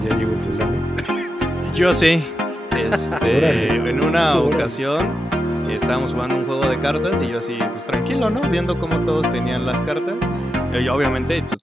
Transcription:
0.10 0.51 F1 loud
0.10 0.56 G#3 medium
0.10 0.56 C4 medium
0.10 0.56 D#4 medium
0.10 0.56 F4 loud
0.10 0.26 F4 loud
0.43 0.59 G4 medium
0.60 1.00 F1 loud
0.60 0.72 G#3 medium
0.60 0.72 C4 medium
0.60 0.72 D#4 medium
0.60 0.74 F4 medium
0.60 0.72 F4 medium
1.08 1.21 G#3 medium
1.08 1.21 C4 medium
1.08 1.21 D#4 medium
1.08 1.24 F4 medium
1.08 1.22 F4 medium
1.41 1.82 F1 loud
1.41 1.87 G#3 loud
1.41 1.87 C4 medium
1.41 1.87 D#4 medium
1.41 1.87 F4 loud
1.74 1.89 G#4 medium
1.91 2.03 G1 medium
1.91 2.02 G#3 medium
1.91 2.02 C4 medium
1.91 2.03 D#4 medium
1.91 2.03 F4 medium
2.39 2.52 G#3 medium
2.39 2.52 C4 medium
2.39 2.52 D#4 medium
2.39 2.52 F4 medium
2.71 3.12 D#2 loud
2.71 3.17 G3 medium
2.71 3.17 A#3 medium
2.71 3.17 D#4 medium
2.71 3.18 F4 loud
2.71 2.87 G4 loud
3.21 3.60 F2 medium
3.21 3.33 G3 medium
3.21 3.33 A#3 medium
3.21 3.33 D#4 medium
3.21 3.35 F4 medium
3.21 3.33 F4 medium
3.69 4.63 D#2 medium
3.69 3.82 G3 medium
3.69 3.82 A#3 medium
3.69 3.82 D#4 medium
3.69 3.85 F4 medium
3.69 3.82 F4 medium
3.87 4.00 G4 medium
4.02 4.48 G3 loud
4.02 4.48 A#3 medium
4.02 4.48 D#4 medium
4.02 4.48 F4 loud
4.52 4.63 G3 medium
4.52 4.63 A#3 medium
4.52 4.63 D#4 medium
4.52 4.63 F4 medium
4.99 5.26 A#1 loud
4.99 5.12 G3 medium
4.99 5.12 A#3 medium
4.99 5.12 D#4 medium
4.99 5.13 F4 medium
5.32 5.73 D#2 loud
5.32 5.78 G3 medium
5.32 5.78 A#3 medium
5.32 5.78 D#4 medium
5.32 5.78 F4 loud
5.32 5.48 F4 loud
5.65 5.81 G4 medium
5.82 6.21 D#2 loud
5.82 5.93 G3 medium
5.82 5.93 A#3 medium
5.82 5.94 D#4 medium
5.82 5.94 F4 medium
5.82 5.96 F4 medium
6.30 6.43 G3 medium
6.30 6.43 A#3 medium
6.30 6.43 D#4 medium
6.30 6.43 F4 medium
6.30 6.46 F4 medium
6.62 7.03 D#2 loud
6.62 7.08 G3 loud
6.62 7.08 A#3 medium
6.62 7.08 D#4 medium
6.62 7.08 F4 loud
6.96 7.11 A#4 medium
7.12 7.25 F2 medium
7.12 7.24 G3 medium
7.12 7.24 A#3 medium
7.12 7.24 D#4 medium
7.12 7.24 F4 medium
7.60 7.73 G3 medium
7.60 7.73 A#3 medium
7.60 7.73 D#4 medium
7.60 7.73 F4 medium
7.93 8.34 A#1 loud
7.93 8.39 F3 loud
7.93 8.39 A#3 medium
7.93 8.39 D4 medium
7.93 8.39 F4 loud
7.93 8.09 A#4 medium
8.43 8.82 C2 medium
8.43 8.54 F3 medium
8.43 8.54 A#3 medium
8.43 8.54 D4 medium
8.43 8.55 F4 medium
8.43 8.57 G4 medium
8.91 9.85 A#1 medium
8.91 9.04 F3 medium
8.91 9.04 A#3 medium
8.91 9.04 D4 medium
8.91 9.04 F4 medium
8.91 9.07 F4 medium
9.23 9.69 F3 loud
9.23 9.70 A#3 medium
9.23 9.70 D4 medium
9.23 9.70 F4 loud
9.73 9.85 F3 medium
9.73 9.85 A#3 medium
9.73 9.85 D4 medium
9.73 9.85 F4 medium
9.89 10.36 F4 medium
10.21 10.48 C2 medium
10.21 10.34 F3 medium
10.21 10.34 A#3 medium
10.21 10.34 D4 medium
10.21 10.35 F4 medium
10.54 10.95 F1 loud
10.54 11.00 G#3 loud
10.54 11.00 C4 medium
10.54 11.00 D#4 medium
10.54 11.00 F4 loud
11.04 11.43 F1 loud
11.04 11.15 G#3 medium
11.04 11.15 C4 medium
11.04 11.16 D#4 medium
11.04 11.16 F4 medium
11.04 11.18 G4 medium

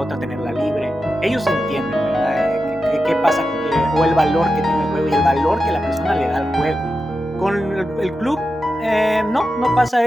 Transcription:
0.00 1.01 G#1 soft
0.00 0.27 G#2 soft
0.00 0.57 E5 medium
0.13 0.50 B3 soft
0.36 0.73 E4 soft
0.56 0.96 G#4 soft
0.56 1.03 D#5 medium
0.82 1.05 B4 soft
1.02 3.71 G#1 medium
1.02 1.49 E5 medium
1.28 1.64 G#2 soft
1.47 1.93 C#5 medium
1.51 1.86 A#3 soft
1.73 2.09 C#4 soft
1.92 2.31 E4 soft
1.92 2.16 D#5 medium
2.15 2.54 C#4 soft
2.15 2.39 F#5 medium
2.37 2.76 A#3 soft
2.37 2.83 E5 medium
2.63 2.99 C#4 soft
2.82 3.21 A#3 soft
2.82 3.06 D#5 medium
3.05 3.44 C#4 soft
3.05 3.28 B4 medium
3.27 3.66 E4 soft
3.27 3.73 C#5 medium
3.53 3.75 A#3 soft
3.72 5.10 D#2 medium
3.72 3.96 A#5 medium
3.96 4.35 A#2 soft
3.96 4.20 G#5 medium
4.19 4.59 G3 soft
4.19 4.43 G5 medium
4.42 4.82 A#3 soft
4.42 4.66 G#5 medium
4.64 5.05 D#4 soft
4.64 5.12 A#5 medium
4.91 5.14 G4 soft
5.12 6.56 E2 medium
5.12 5.37 G#5 medium
5.36 5.77 E3 soft
5.36 5.61 A#5 medium
5.60 6.01 G#3 soft
5.60 5.85 G#5 medium
5.83 6.24 C#4 soft
5.83 6.08 E5 medium
6.05 6.56 F#5 medium
6.10 6.49 G#4 soft
6.34 6.59 C#4 soft
6.54 9.64 D#2 soft
6.54 8.11 G5 medium
6.83 7.24 A#2 soft
7.09 7.50 A#3 soft
7.33 7.76 A#2 soft
7.61 8.03 D#4 soft
7.89 8.29 A#4 soft
8.13 8.55 D#4 soft
8.37 8.81 A#4 soft
8.37 8.64 G#5 medium
8.62 9.08 D#4 soft
8.62 8.90 B5 medium
8.88 9.34 A#4 soft
8.88 9.16 A#5 medium
9.15 9.59 D#4 soft
9.15 9.43 B5 medium
9.40 9.69 A#3 soft
9.40 9.67 C#6 medium
9.65 9.88 B1 soft
9.65 9.88 B5 medium

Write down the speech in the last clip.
otra tenerla libre. Ellos entienden, ¿verdad? Eh, ¿Qué, qué pasa? Eh, o el valor que tiene el juego y el valor que la persona le da al juego. Con el, el club, eh, no, no pasa